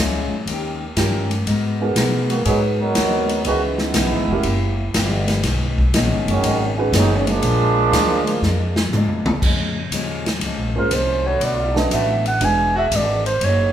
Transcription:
Already playing: upright bass C#2
0.00 steel-string acoustic guitar A#2 G#3 C#4 E4
0.31 muted upright bass stroke
0.46 upright bass D#2, steel-string acoustic guitar D#3 C#4 G4 A#4, ride
0.96 upright bass G2, steel-string acoustic guitar D#3 C#4 G4 A#4, grand piano C#4 D#4 F4 G4 A#4, snare, hi-hat pedal, ride
1.31 ride
1.46 upright bass G#2, steel-string acoustic guitar G#3 B3 F#4 A#4, ride
1.80 grand piano B3 D#4 F#4 G#4 A#4
1.95 upright bass B2, steel-string acoustic guitar G#3 B3 F#4 A#4, snare, hi-hat pedal, ride
2.30 trombone section D#3 A#3 B3 F#4, ride
2.45 upright bass G#2, trombone section F#3 B3 D#4 G#4, steel-string acoustic guitar G#3 B3 F#4 A#4, grand piano B3 D#4 F#4 G#4 B4, ride
2.80 trombone section F#3 B3 D#4 A#4
2.95 upright bass D#2, steel-string acoustic guitar G#3 B3 F#4 A#4, snare, hi-hat pedal, ride
3.29 ride
3.45 upright bass C#2, steel-string acoustic guitar C#3 E3 B3 D#4, trombone section D#3 G#3 B3 F#4, grand piano C#4 E4 G#4 B4 D#5, ride
3.78 trombone section G#3 B3 D#4 E4, snare
3.94 upright bass B1, steel-string acoustic guitar C#3 E3 B3 D#4, snare, hi-hat pedal, ride
4.11 upright bass G#1
4.28 upright bass E1, grand piano C#4 E4 F#4
4.32 grand piano G4 A#4
4.43 upright bass F#1, steel-string acoustic guitar F#3 A#3 E4 G4, ride
4.94 upright bass G1, steel-string acoustic guitar F#3 A#3 E4 G4, snare, hi-hat pedal, ride
5.28 snare, ride
5.43 upright bass B1, steel-string acoustic guitar B2 D#3 G#3 C#4, snare, ride
5.78 kick
5.94 upright bass A#1, steel-string acoustic guitar B2 D#3 G#3 C#4, snare, hi-hat pedal, ride
6.11 upright bass G#1
6.26 upright bass F#1, trombone section D#3 F#3 C#4, ride
6.30 trombone section G#3
6.42 upright bass G#1, steel-string acoustic guitar B2 D#3 G#3 C#4, ride
6.78 grand piano C#4 D#4 F#4 G#4 B4
6.92 upright bass F#1, steel-string acoustic guitar B2 D#3 G#3 C#4, trombone section F#3 G#3 C#4 D#4, snare, hi-hat pedal, ride
7.17 trombone section C#4
7.27 trombone section F3 G#3 A#3 D4, ride
7.42 upright bass A#1, steel-string acoustic guitar A#2 F3, ride
7.47 steel-string acoustic guitar G#3 D4
7.91 upright bass D2, steel-string acoustic guitar A#2 F3 G#3 D4, snare, hi-hat pedal, ride
8.27 ride
8.42 upright bass F2, steel-string acoustic guitar A#2 F3 G#3, snare
8.46 steel-string acoustic guitar D4
8.76 snare
8.91 upright bass G#2, steel-string acoustic guitar A#2 F3, hi-hat pedal, mid tom
8.95 steel-string acoustic guitar G#3 D4
9.07 upright bass F2
9.24 upright bass D2, mid tom
9.42 upright bass F2, steel-string acoustic guitar A#2 F3 G#3, kick, crash
9.46 steel-string acoustic guitar C#4
9.89 upright bass D#2, steel-string acoustic guitar A#2 G#3, hi-hat pedal, ride
9.94 steel-string acoustic guitar F3 C#4
10.26 snare, ride
10.40 upright bass C#2, steel-string acoustic guitar A#2, ride
10.44 steel-string acoustic guitar F3 G#3 C#4
10.56 upright bass A#1
10.74 upright bass G#1, grand piano A#3 C#4 F4 G#4 C5, clarinet A#4
10.91 upright bass C2, steel-string acoustic guitar A#2 F3 G#3 C#4, clarinet C5, hi-hat pedal, ride
11.25 trombone section D3 A3 B3 F#4, clarinet C#5
11.40 upright bass B1, steel-string acoustic guitar B2 A3 D4, clarinet D5, ride
11.44 steel-string acoustic guitar F#4
11.75 grand piano A3 C#4 D4 F#4 B4, clarinet D#5, snare
11.90 upright bass A1, steel-string acoustic guitar B2 A3 D4 F#4, trombone section D3 A3 B3 F#4, clarinet E5, hi-hat pedal, ride
12.26 clarinet F#5, ride
12.41 upright bass E1, steel-string acoustic guitar E3 G#3 D4 F#4, grand piano G#3 D4 E4 F#4 B4, clarinet G#5, ride
12.75 trombone section E3 G#3 D4 F#4, clarinet E5
12.91 upright bass G#1, steel-string acoustic guitar E3 G#3 D4 F#4, hi-hat pedal, ride
12.96 clarinet D5
13.26 clarinet C5, ride
13.41 upright bass F#1, steel-string acoustic guitar F#3 A#3 D#4 G#4, clarinet C#5, ride

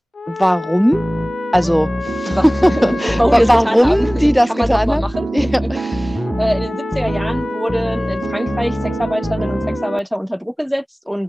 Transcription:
0.15 flugelhorn A4
0.91 analog synth bass A1, tine electric piano A3 B3 C#4 E4 G#4, flugelhorn B4
1.54 analog synth bass B1
1.64 flugelhorn D5
1.70 flugelhorn C#5
2.06 analog synth bass C#2, tine electric piano A3 B3 C#4 E4 F#4
2.31 analog synth bass C#2
2.47 flugelhorn C#5
2.67 tine electric piano A3 B3 C#4 E4 F4
2.75 tine electric piano F#4
2.85 analog synth bass A1
3.08 analog synth bass A1
3.21 analog synth bass C2, tine electric piano A#3 C4 D4 E4 G4, flugelhorn C5
3.46 analog synth bass D2
3.63 flugelhorn A4
3.84 analog synth bass A#1
3.98 analog synth bass B1, tine electric piano A3 B3 C#4 E4 F#4
4.62 analog synth bass A1
5.14 analog synth bass C#2, tine electric piano A3 B3 C#4 E4 F#4
5.38 analog synth bass C#2
5.75 tine electric piano A3 B3 C#4 E4 G#5
5.92 analog synth bass B1
6.15 analog synth bass B2
6.25 flugelhorn G#4
6.30 analog synth bass B1, flugelhorn A4
6.92 analog synth bass G#1
7.06 analog synth bass A1, tine electric piano A3 B3 C#4 E4 G#4, flugelhorn B4
7.69 analog synth bass B1
7.84 flugelhorn C#5
8.21 analog synth bass C#2, tine electric piano A3 B3 C#4 E4 G#4
8.46 analog synth bass C#2
8.61 flugelhorn A4
8.83 tine electric piano A3 B3 C#4 E4 A#4
8.91 tine electric piano B4
9.00 analog synth bass A1, flugelhorn B4
9.13 flugelhorn A4
9.23 analog synth bass A1, flugelhorn G#4
9.32 flugelhorn A4
9.37 analog synth bass C2, tine electric piano A#3 C4 D4 E4 F#4, flugelhorn C5
9.45 tine electric piano G4
9.62 analog synth bass D2
9.76 flugelhorn B4

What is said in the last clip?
warum? Also warum, warum die das getan haben? Machen? Ja. Äh, in den 70er Jahren wurden in Frankreich Sexarbeiterinnen und Sexarbeiter unter Druck gesetzt und